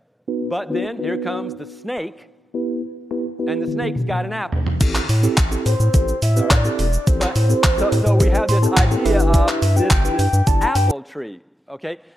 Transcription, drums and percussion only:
0.84 finger snap loud
1.98 finger snap loud
3.11 finger snap loud
3.68 high tom soft
3.82 high tom soft
3.96 mid tom medium
4.10 mid tom medium
4.52 floor tom medium
4.67 floor tom medium
4.81 kick loud
4.81 closed hi-hat medium
4.81 crash loud
4.81 shaker medium
4.95 clap medium
4.95 shaker medium
5.09 open hi-hat medium
5.09 shaker medium
5.23 shaker medium
5.37 kick loud
5.37 clap loud
5.37 closed hi-hat medium
5.37 shaker medium
5.52 shaker medium
5.66 open hi-hat medium
5.66 shaker medium
5.80 shaker medium
5.94 kick loud
5.94 closed hi-hat medium
5.94 shaker medium
6.08 shaker medium
6.22 open hi-hat medium
6.22 shaker medium
6.37 shaker medium
6.51 kick loud
6.51 clap loud
6.51 closed hi-hat medium
6.51 shaker medium
6.65 shaker medium
6.79 open hi-hat medium
6.79 shaker soft
6.93 shaker medium
7.07 kick loud
7.07 closed hi-hat medium
7.07 shaker medium
7.21 clap medium
7.21 shaker medium
7.36 open hi-hat medium
7.36 shaker medium
7.50 shaker medium
7.64 kick loud
7.64 clap loud
7.64 closed hi-hat medium
7.64 shaker medium
7.78 shaker medium
7.92 open hi-hat medium
7.92 shaker medium
8.07 shaker medium
8.20 kick loud
8.20 closed hi-hat medium
8.20 shaker medium
8.35 shaker medium
8.49 open hi-hat medium
8.49 shaker medium
8.63 shaker medium
8.77 kick loud
8.77 clap loud
8.77 closed hi-hat medium
8.77 shaker medium
8.91 shaker soft
9.06 open hi-hat medium
9.06 shaker soft
9.20 shaker medium
9.34 kick loud
9.34 closed hi-hat medium
9.34 shaker medium
9.48 clap medium
9.48 shaker medium
9.62 open hi-hat medium
9.62 shaker medium
9.77 shaker medium
9.90 kick loud
9.90 clap loud
9.90 closed hi-hat medium
9.90 shaker medium
10.05 shaker medium
10.19 open hi-hat medium
10.19 shaker medium
10.33 shaker medium
10.47 kick loud
10.47 closed hi-hat medium
10.47 shaker medium
10.62 shaker medium
10.75 open hi-hat medium
10.75 shaker medium

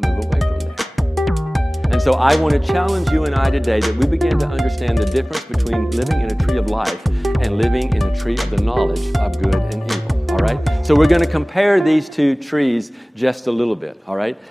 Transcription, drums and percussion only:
0.03 kick loud
0.03 closed hi-hat medium
0.22 closed hi-hat medium
0.32 kick loud
0.41 kick loud
0.41 closed hi-hat medium
0.60 closed hi-hat medium
0.79 cross-stick loud
0.79 clap loud
0.79 closed hi-hat medium
0.98 kick medium
0.98 closed hi-hat medium
1.17 closed hi-hat medium
1.27 kick medium
1.37 closed hi-hat medium
1.55 kick loud
1.55 closed hi-hat medium
1.74 closed hi-hat medium
1.84 kick loud
1.93 kick loud
1.93 closed hi-hat medium
2.12 closed hi-hat medium
2.31 cross-stick loud
2.31 clap loud
2.31 closed hi-hat medium
2.50 kick medium
2.50 closed hi-hat medium
2.88 open hi-hat medium
3.07 kick loud
3.07 closed hi-hat medium
3.26 closed hi-hat medium
3.36 kick loud
3.45 kick loud
3.45 closed hi-hat medium
3.64 closed hi-hat medium
3.83 cross-stick loud
3.83 clap loud
3.83 closed hi-hat loud
4.02 kick medium
4.02 closed hi-hat medium
4.21 closed hi-hat medium
4.31 kick loud
4.40 closed hi-hat medium
4.59 kick loud
4.59 closed hi-hat medium
4.78 closed hi-hat medium
4.88 kick loud
4.97 kick loud
4.97 closed hi-hat medium
5.02 closed hi-hat medium
5.07 closed hi-hat medium
5.11 closed hi-hat medium
5.16 closed hi-hat medium
5.35 cross-stick loud
5.35 clap loud
5.35 closed hi-hat loud
5.54 kick medium
5.54 closed hi-hat soft
5.60 closed hi-hat medium
5.67 closed hi-hat medium
5.92 closed hi-hat soft
5.92 open hi-hat medium
5.97 closed hi-hat medium
6.02 closed hi-hat medium
6.06 closed hi-hat medium
6.11 kick loud
6.11 closed hi-hat medium
6.30 closed hi-hat medium
6.40 kick loud
6.49 kick loud
6.49 closed hi-hat medium
6.68 closed hi-hat medium
6.87 cross-stick loud
6.87 clap loud
6.87 closed hi-hat medium
7.06 kick medium
7.06 closed hi-hat medium
7.25 closed hi-hat medium
7.35 kick loud
7.44 closed hi-hat medium
7.63 kick loud
7.63 closed hi-hat medium
7.82 closed hi-hat medium
7.92 kick loud
8.01 kick loud
8.01 closed hi-hat medium
8.20 closed hi-hat medium
8.39 cross-stick loud
8.39 clap loud
8.39 closed hi-hat medium
8.58 kick loud
8.58 closed hi-hat medium
8.96 open hi-hat medium
9.15 kick loud
9.15 closed hi-hat medium
9.34 closed hi-hat medium
9.44 kick loud
9.53 kick loud
9.53 closed hi-hat medium
9.72 closed hi-hat medium
9.91 cross-stick loud
9.91 clap loud
9.91 closed hi-hat medium
10.10 kick medium
10.10 closed hi-hat medium
10.29 closed hi-hat medium
10.39 kick medium
10.48 closed hi-hat medium
10.66 kick loud
10.66 closed hi-hat medium
10.85 closed hi-hat medium
10.96 kick loud
11.04 kick loud
11.04 closed hi-hat medium
11.09 closed hi-hat medium
11.15 closed hi-hat medium
11.19 closed hi-hat medium
11.24 closed hi-hat medium

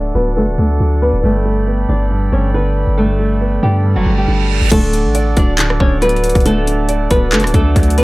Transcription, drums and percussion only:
4.72 kick loud
4.72 closed hi-hat medium
4.72 crash loud
4.93 closed hi-hat medium
5.15 closed hi-hat medium
5.37 kick loud
5.37 closed hi-hat medium
5.59 clap loud
5.59 closed hi-hat medium
5.70 cross-stick loud
5.80 kick loud
6.02 closed hi-hat medium
6.09 closed hi-hat medium
6.16 closed hi-hat medium
6.24 closed hi-hat medium
6.29 closed hi-hat medium
6.35 kick medium
6.35 closed hi-hat medium
6.40 closed hi-hat soft
6.46 closed hi-hat medium
6.67 closed hi-hat medium
6.89 closed hi-hat medium
7.11 kick loud
7.11 closed hi-hat medium
7.32 clap loud
7.32 closed hi-hat soft
7.40 closed hi-hat medium
7.44 cross-stick loud
7.44 closed hi-hat medium
7.54 kick loud
7.54 closed hi-hat medium
7.76 kick medium
7.76 closed hi-hat medium
7.83 closed hi-hat medium
7.90 closed hi-hat medium
7.98 closed hi-hat medium

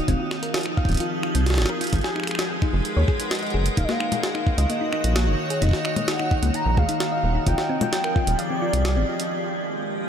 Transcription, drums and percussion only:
0.08 kick loud
0.08 closed hi-hat soft
0.31 finger snap medium
0.31 snare medium
0.43 closed hi-hat medium
0.54 snare loud
0.54 closed hi-hat soft
0.56 closed hi-hat soft
0.59 closed hi-hat soft
0.61 closed hi-hat soft
0.63 finger snap soft
0.63 closed hi-hat soft
0.77 kick loud
0.85 kick medium
0.85 closed hi-hat soft
0.92 kick medium
0.92 closed hi-hat soft
0.94 closed hi-hat soft
0.97 closed hi-hat soft
1.00 closed hi-hat medium
1.23 finger snap medium
1.35 closed hi-hat medium
1.46 snare medium
1.46 closed hi-hat soft
1.50 snare medium
1.54 snare medium
1.58 snare medium
1.62 snare medium
1.66 snare loud
1.81 closed hi-hat medium
1.84 closed hi-hat soft
1.87 closed hi-hat soft
1.90 closed hi-hat soft
1.93 kick loud
1.93 closed hi-hat soft
1.96 closed hi-hat soft
2.01 snare medium
2.01 closed hi-hat soft
2.16 finger snap soft
2.20 finger snap soft
2.24 finger snap soft
2.27 finger snap medium
2.27 closed hi-hat medium
2.31 finger snap medium
2.35 finger snap medium
2.35 snare loud
2.35 closed hi-hat soft
2.62 finger snap soft
2.62 kick loud
2.85 closed hi-hat soft
3.08 kick loud
3.20 closed hi-hat medium
3.31 snare loud
3.31 closed hi-hat soft
3.35 closed hi-hat soft
3.39 closed hi-hat soft
3.43 closed hi-hat soft
3.47 closed hi-hat soft
3.50 closed hi-hat soft
3.66 closed hi-hat medium
3.77 kick loud
3.77 closed hi-hat soft
3.89 snare medium
4.00 finger snap medium
4.12 closed hi-hat medium
4.12 low conga medium
4.23 snare loud
4.23 closed hi-hat soft
4.35 finger snap soft
4.47 kick loud
4.58 closed hi-hat medium
4.70 closed hi-hat soft
4.93 finger snap medium
5.04 closed hi-hat medium
5.16 snare loud
5.16 closed hi-hat soft
5.50 closed hi-hat medium
5.62 kick soft
5.62 closed hi-hat soft
5.64 kick medium
5.67 kick medium
5.69 kick medium
5.71 kick medium
5.71 snare medium
5.85 finger snap medium
5.96 closed hi-hat medium
5.96 low conga medium
6.08 snare loud
6.08 closed hi-hat soft
6.20 finger snap soft
6.31 kick loud
6.43 closed hi-hat medium
6.54 closed hi-hat soft
6.77 kick loud
6.77 low conga medium
6.89 closed hi-hat medium
7.00 snare loud
7.00 closed hi-hat soft
7.47 kick medium
7.47 closed hi-hat soft
7.58 snare medium
7.81 closed hi-hat medium
7.81 low conga medium
7.93 snare loud
7.93 closed hi-hat soft
8.04 finger snap soft
8.16 kick loud
8.27 closed hi-hat medium
8.39 closed hi-hat soft
8.73 closed hi-hat medium
8.85 snare loud
8.85 closed hi-hat medium
9.20 closed hi-hat medium

